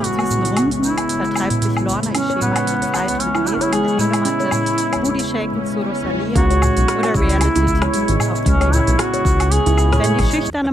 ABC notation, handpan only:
X:1
M:4/4
L:1/16
Q:"Swing 16ths" 1/4=114
K:C#m
V:1 name="Handpan"
z16 | C c4 c z3 E2 c G,4 | C c4 c z8 z2 | C c4 c z3 E2 c G,4 |
C c4 c z3 E2 c G,4 |]